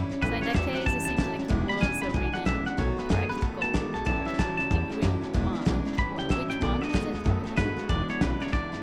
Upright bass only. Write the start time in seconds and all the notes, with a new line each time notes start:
0.11 muted upright bass stroke
0.22 A1
0.42 muted upright bass stroke
0.54 E2
0.74 muted upright bass stroke
0.86 F#2
1.06 C#2
1.38 A1
1.50 E1
1.71 muted upright bass stroke
1.83 E1
2.03 G#1
2.14 B1
2.34 muted upright bass stroke
2.46 A1
2.66 muted upright bass stroke
2.78 B1
2.98 muted upright bass stroke
3.10 F#2
3.30 muted upright bass stroke
3.42 G#2
3.62 D#2
3.75 A1
3.94 B1
4.07 A1
4.26 muted upright bass stroke
4.39 A1
4.58 C#2
4.71 E2
4.91 muted upright bass stroke
5.03 F#2
5.22 muted upright bass stroke
5.35 E1
5.55 muted upright bass stroke
5.66 B1
5.98 A1
6.18 C#2
6.30 G1
6.50 A1
6.62 B1
6.94 B1
7.13 D#2
7.26 F#2
7.45 muted upright bass stroke
7.58 G#2
7.76 muted upright bass stroke
7.90 E1
8.08 muted upright bass stroke
8.21 B1
8.53 C#2
8.72 G#1